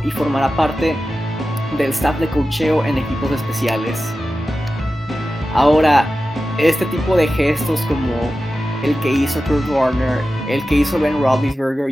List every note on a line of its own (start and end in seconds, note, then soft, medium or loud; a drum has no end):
0.00 0.13 C#4 medium
0.00 0.13 E4 medium
0.00 0.14 A4 medium
0.00 0.16 E5 medium
0.15 0.63 A1 medium
0.15 0.46 A2 medium
0.15 0.35 E3 medium
0.15 0.30 A3 medium
0.15 0.43 C#4 medium
0.15 0.43 A4 medium
0.15 0.80 C#5 medium
0.15 snare loud
0.15 crash medium
0.19 0.44 E4 medium
0.31 0.50 A3 medium
0.35 0.48 E3 medium
0.46 1.07 A2 medium
0.46 0.65 E3 medium
0.46 0.61 A3 medium
0.46 kick medium
0.50 0.75 C#4 medium
0.50 0.75 E4 medium
0.50 0.75 A4 medium
0.61 0.96 E3 medium
0.61 0.92 A3 medium
0.61 kick medium
0.77 1.01 F#2 medium
0.77 1.05 C#4 medium
0.77 1.05 E4 medium
0.77 1.06 A4 medium
0.77 1.09 B4 medium
0.77 kick medium
0.77 snare loud
0.77 crash medium
0.93 1.09 E3 medium
0.93 1.11 A3 medium
1.08 1.32 A1 medium
1.08 1.37 A2 medium
1.08 1.39 E3 medium
1.08 1.41 A3 medium
1.08 1.39 A4 medium
1.12 1.36 C#4 medium
1.12 1.36 E4 medium
1.12 1.37 A4 medium
1.38 1.62 A1 loud
1.38 1.69 A2 medium
1.38 1.57 E3 loud
1.38 1.53 A3 loud
1.38 1.83 C#5 medium
1.38 snare loud
1.38 crash medium
1.42 1.67 C#4 loud
1.42 1.67 E4 medium
1.42 1.67 A4 loud
1.53 1.71 E3 medium
1.53 1.72 A3 medium
1.69 1.94 A1 medium
1.69 2.00 A2 medium
1.69 1.88 E3 medium
1.69 1.84 A3 medium
1.73 1.98 C#4 loud
1.73 1.99 E4 medium
1.73 1.98 F#4 loud
1.84 2.04 A3 medium
1.88 2.02 E3 medium
2.01 2.24 A1 medium
2.01 2.32 A2 medium
2.01 2.33 E3 medium
2.01 2.33 A3 loud
2.01 2.28 C#4 medium
2.01 2.28 E4 medium
2.01 2.28 G#4 medium
2.01 2.47 A4 medium
2.01 kick loud
2.01 snare loud
2.01 crash medium
2.32 2.56 A1 medium
2.32 2.59 C#4 medium
2.32 2.60 E4 medium
2.32 2.60 A4 medium
2.32 muted distorted electric guitar stroke soft
2.32 kick medium
2.47 2.65 G#4 medium
2.61 2.86 A1 medium
2.61 2.92 A2 medium
2.61 2.81 E3 medium
2.61 2.78 A3 medium
2.61 2.89 C#4 medium
2.61 2.89 E4 medium
2.61 2.90 A4 medium
2.61 2.95 B4 medium
2.61 snare loud
2.61 crash medium
2.78 2.94 E3 medium
2.78 2.96 A3 medium
2.93 3.17 F#1 medium
2.93 3.54 A2 medium
2.93 3.11 E3 medium
2.93 3.07 A3 medium
2.93 3.21 C#4 medium
2.93 3.21 E4 medium
2.93 3.21 G#4 medium
2.93 3.26 C#5 medium
2.93 kick medium
3.07 3.42 E3 medium
3.07 3.38 A3 medium
3.07 kick medium
3.24 3.72 A1 loud
3.24 3.52 C#4 medium
3.24 3.52 E4 medium
3.24 3.52 F#4 medium
3.24 3.89 C#5 medium
3.24 kick loud
3.24 snare loud
3.24 crash medium
3.39 3.57 A3 medium
3.43 3.56 E3 medium
3.54 3.84 A2 medium
3.54 3.86 E3 medium
3.54 3.88 A3 medium
3.54 3.83 C#4 medium
3.54 3.83 E4 medium
3.58 3.83 F#4 medium
3.84 4.10 A1 loud
3.84 4.14 A2 medium
3.84 4.03 E3 medium
3.84 3.99 A3 loud
3.84 4.30 E5 loud
3.84 snare loud
3.84 crash medium
3.88 4.14 C#4 medium
3.88 4.14 E4 medium
3.88 4.14 G#4 loud
3.99 4.16 E3 medium
3.99 4.17 A3 medium
4.14 4.41 E2 medium
4.14 4.45 A2 medium
4.14 4.33 E3 medium
4.14 4.30 A3 medium
4.19 4.45 C#4 loud
4.19 4.45 E4 medium
4.19 4.45 G#4 loud
4.30 4.47 E3 medium
4.30 4.49 A3 medium
4.46 4.72 A1 loud
4.46 4.78 A2 loud
4.46 4.79 E3 loud
4.46 4.79 A3 loud
4.46 4.75 C#4 medium
4.46 4.77 F#5 loud
4.46 kick loud
4.46 snare loud
4.46 crash medium
4.50 4.76 E4 medium
4.50 4.76 A4 loud
4.78 5.03 A1 medium
4.78 5.06 C#4 medium
4.78 5.06 E4 medium
4.78 5.06 A4 medium
4.78 5.09 E5 loud
4.78 muted distorted electric guitar stroke soft
4.78 kick medium
5.08 5.57 A1 loud
5.08 5.40 A2 medium
5.08 5.28 E3 loud
5.08 5.24 A3 loud
5.08 5.37 C#4 medium
5.08 5.37 E4 medium
5.08 5.37 F#4 medium
5.08 5.42 E5 loud
5.08 snare loud
5.08 crash medium
5.24 5.42 E3 medium
5.24 5.44 A3 medium
5.40 6.03 A2 medium
5.40 5.61 E3 medium
5.40 5.67 C#4 medium
5.40 5.67 E4 medium
5.40 5.67 A4 medium
5.40 6.38 A4 medium
5.40 kick medium
5.44 5.57 A3 medium
5.57 5.91 E3 medium
5.57 5.87 A3 medium
5.57 kick medium
5.71 5.96 F#2 loud
5.71 5.98 C#4 medium
5.71 5.98 E4 medium
5.71 5.99 A4 medium
5.71 kick loud
5.71 snare loud
5.71 crash medium
5.88 6.05 E3 medium
5.88 6.06 A3 medium
6.03 6.27 A1 medium
6.03 6.34 A2 medium
6.03 6.36 E3 medium
6.03 6.31 C#4 medium
6.03 6.32 E4 medium
6.03 6.32 A4 medium
6.07 6.38 A3 medium
6.34 6.58 A1 loud
6.34 6.64 A2 medium
6.34 6.54 E3 medium
6.34 6.61 C#4 medium
6.34 6.61 E4 medium
6.34 6.62 A4 loud
6.34 6.93 C#5 medium
6.34 snare loud
6.34 crash medium
6.38 6.50 A3 loud
6.50 6.67 E3 medium
6.50 6.68 A3 medium
6.65 6.89 A1 medium
6.65 6.95 A2 medium
6.65 6.83 E3 medium
6.65 6.80 A3 medium
6.65 6.92 C#4 loud
6.65 6.93 E4 medium
6.65 6.93 A4 loud
6.81 6.98 E3 medium
6.81 6.99 A3 medium
6.96 7.21 A1 medium
6.96 7.28 A2 medium
6.96 7.28 E3 medium
6.96 7.25 C#4 medium
6.96 7.25 E4 medium
6.96 7.45 E5 medium
6.96 kick loud
6.96 snare loud
6.96 crash medium
7.00 7.29 A3 loud
7.00 7.25 B4 loud
7.29 7.52 A1 medium
7.29 7.55 C#4 medium
7.29 7.55 E4 medium
7.29 7.55 A4 medium
7.29 muted distorted electric guitar stroke soft
7.29 kick medium
7.45 7.58 C#5 medium
7.58 7.83 A1 medium
7.58 7.88 A2 medium
7.58 7.77 E3 medium
7.58 7.85 C#4 medium
7.58 7.86 E4 medium
7.58 7.91 B4 medium
7.58 7.86 B4 medium
7.58 snare loud
7.58 crash medium
7.62 7.73 A3 loud
7.74 7.90 E3 medium
7.74 7.92 A3 medium
7.89 8.15 F#1 medium
7.89 8.36 A2 medium
7.89 8.08 E3 medium
7.89 8.05 A3 medium
7.89 8.17 C#4 medium
7.89 8.18 E4 medium
7.89 8.79 A4 medium
7.89 8.18 A4 medium
7.89 kick medium
8.06 8.40 E3 medium
8.06 8.36 A3 medium
8.06 kick medium
8.21 8.69 A1 loud
8.21 8.48 C#4 medium
8.21 8.48 E4 medium
8.21 8.49 A4 medium
8.21 kick loud
8.21 snare loud
8.21 crash medium
8.37 8.54 E3 medium
8.37 8.55 A3 medium
8.51 8.82 A2 medium
8.51 8.79 C#4 medium
8.51 8.79 E4 medium
8.51 8.79 G#4 medium
8.51 8.83 B4 medium
8.55 8.84 E3 medium
8.55 8.86 A3 medium
8.82 9.07 A1 medium
8.82 9.12 A2 medium
8.82 9.01 E3 medium
8.82 9.09 C#4 loud
8.82 9.10 E4 loud
8.82 9.10 A4 loud
8.82 9.12 C#5 loud
8.82 snare loud
8.82 crash soft
8.87 8.97 A3 loud
8.98 9.14 E3 medium
8.98 9.16 A3 medium
9.13 9.39 E2 medium
9.13 9.43 A2 medium
9.13 9.33 E3 medium
9.13 9.29 A3 medium
9.13 9.41 C#4 loud
9.13 9.41 E4 loud
9.13 9.41 A4 loud
9.13 9.44 F#5 loud
9.30 9.46 E3 medium
9.30 9.44 A3 medium
9.45 9.60 A1 medium
9.45 9.61 A2 medium
9.45 9.72 C#4 medium
9.45 9.73 E4 medium
9.45 9.72 A4 loud
9.45 9.77 E5 loud
9.45 kick medium
9.45 crash loud
9.61 muted picked electric bass stroke soft
9.61 muted distorted electric guitar stroke medium
9.76 10.04 C#4 medium
9.76 10.04 E4 medium
9.76 10.04 F#4 medium
9.76 10.36 C#5 loud
9.92 10.36 A1 medium
9.92 10.38 A2 medium
9.92 10.39 A3 medium
9.92 kick loud
10.06 10.33 C#4 medium
10.06 10.34 E4 medium
10.06 10.35 F#4 medium
10.06 snare loud
10.06 open hi-hat medium
10.37 10.54 A1 medium
10.37 10.54 A2 medium
10.37 10.65 C#4 medium
10.37 10.65 E4 medium
10.37 10.66 F#4 medium
10.37 10.69 B4 medium
10.55 muted distorted electric guitar stroke medium
10.55 muted picked electric bass stroke soft
10.69 11.14 G1 loud
10.69 11.16 G2 medium
10.69 11.16 G3 loud
10.69 10.96 C#4 medium
10.69 10.96 E4 medium
10.69 10.96 A4 medium
10.69 10.95 C#5 loud
10.69 kick loud
10.69 open hi-hat medium
10.93 11.01 A4 medium
10.99 11.27 C#4 loud
10.99 11.27 E4 medium
10.99 11.27 A4 loud
10.99 11.54 B4 medium
11.17 11.46 A1 medium
11.17 11.42 A2 medium
11.32 11.54 C#4 loud
11.32 11.54 E4 medium
11.32 11.54 A4 loud
11.32 snare loud
11.32 open hi-hat medium
11.47 11.54 A1 medium
11.47 11.54 A2 medium
11.47 11.54 A3 medium
11.47 kick loud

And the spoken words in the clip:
y formará parte del staff de cocheo en equipos especiales. Ahora, este tipo de gestos como el que hizo Kurt Warner, el que hizo Ben Roethlisberger